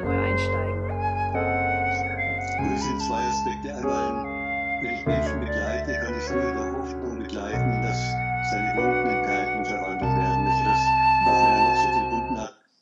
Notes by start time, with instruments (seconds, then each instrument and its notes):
0.03 grand piano F#1 F#2, flute C5
0.90 flute G#5
1.34 grand piano C4 A4 D#5, flute F#5
2.17 flute F5
2.38 flute F#5
2.58 grand piano C#2, flute G#5
2.82 flute B5
3.00 flute A5
3.82 grand piano C#4 G#4 C#5, flute G#5
4.24 flute F5
5.06 grand piano D2, flute E5
5.26 flute C#5
5.46 flute D5
5.67 flute E5
5.86 flute D5
6.07 flute B4
6.27 grand piano C#4 F#4 C#5, flute C#5
7.50 grand piano B1, flute F#5
8.77 grand piano D4 F#4 B4
10.01 grand piano C2, flute A5
11.26 grand piano C4 F#4 D#5